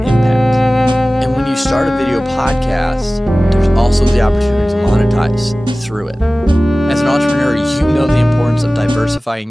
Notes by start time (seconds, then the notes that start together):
0.05 A#1 C#3 G#3 C4 C5, brush sweep, snare
0.09 F4
0.87 snare, hi-hat pedal
1.38 C#4, muted upright bass stroke
1.65 F1 C#4, brush sweep, snare
2.20 C4
2.45 E1, snare, hi-hat pedal
3.02 G#3
3.26 F1 F3 G3 C4 D#4 G4, brush sweep
3.81 G#3
4.06 snare, hi-hat pedal
4.33 C2
4.59 F2
4.86 A#1 G#3 C4 D4 G4, brush sweep, snare
5.66 snare, hi-hat pedal
6.20 D2 A#3
6.42 G3 A#3
6.46 D#2 D4, brush sweep, snare
6.51 F4 D5
7.28 snare, hi-hat pedal
7.81 E2 D#3 C4 D#4 G4
8.08 A#1 D#4, brush sweep, snare
8.61 D4
8.88 snare, hi-hat pedal